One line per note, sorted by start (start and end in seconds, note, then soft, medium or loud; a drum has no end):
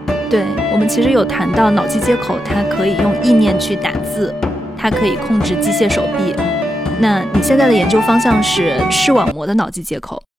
0.00 4.92 D2 medium
0.08 0.57 D4 medium
0.08 0.30 D5 medium
0.08 frame drum medium
0.32 0.59 C#5 medium
0.32 frame drum soft
0.57 0.80 E4 medium
0.57 0.81 E5 loud
0.57 frame drum medium
0.79 1.30 D4 medium
0.79 1.31 D5 medium
1.05 frame drum medium
1.30 1.54 C#4 medium
1.30 1.37 D5 medium
1.36 1.54 C#5 medium
1.53 1.76 D4 medium
1.53 2.00 D5 loud
1.53 frame drum medium
1.77 2.01 C#4 medium
1.77 frame drum soft
2.02 2.52 B3 medium
2.02 2.30 B4 medium
2.02 frame drum medium
2.29 2.51 C#5 medium
2.50 2.72 D4 medium
2.50 2.74 D5 medium
2.50 frame drum medium
2.73 2.99 E4 medium
2.73 3.04 E5 medium
2.99 3.20 D4 medium
2.99 3.24 D5 medium
2.99 frame drum medium
3.22 4.40 D4 medium
3.22 4.41 D5 medium
3.22 frame drum soft
3.47 frame drum medium
3.95 frame drum medium
4.19 frame drum soft
4.43 frame drum medium
4.91 9.31 D2 medium
4.91 5.18 B3 medium
4.91 5.15 B4 medium
4.91 riq medium
4.91 frame drum medium
5.15 5.43 C#4 medium
5.15 5.39 C#5 medium
5.15 5.20 D5 medium
5.40 5.66 D4 medium
5.40 5.66 D5 medium
5.40 riq medium
5.40 frame drum medium
5.65 5.91 E4 medium
5.65 5.89 E5 medium
5.87 6.14 D5 medium
5.87 riq medium
5.87 frame drum medium
5.92 6.16 D4 medium
6.12 6.39 C#4 medium
6.12 6.37 C#5 medium
6.12 frame drum soft
6.37 6.61 E4 medium
6.37 6.63 E5 loud
6.37 riq medium
6.37 frame drum medium
6.62 7.34 D4 medium
6.62 7.12 D5 medium
6.85 riq medium
6.85 frame drum medium
7.10 7.35 C#5 medium
7.34 7.70 D4 medium
7.34 7.58 D5 medium
7.34 riq medium
7.34 frame drum medium
7.59 7.70 E5 medium
7.70 7.83 F#4 medium
7.70 7.86 F#5 medium
7.82 7.95 G4 loud
7.82 7.98 G5 loud
7.82 riq medium
7.82 frame drum medium
7.95 8.32 A4 medium
7.95 8.33 A5 loud
8.30 8.56 F#4 medium
8.30 8.56 F#5 loud
8.30 riq medium
8.30 frame drum medium
8.55 8.81 G4 medium
8.55 8.78 G5 medium
8.78 9.15 F#4 medium
8.78 9.13 F#5 loud
8.78 riq medium
8.78 frame drum medium
9.15 9.26 E4 medium
9.15 9.26 E5 medium
9.26 9.31 D4 medium
9.26 9.31 E5 medium
9.26 riq medium
9.26 frame drum medium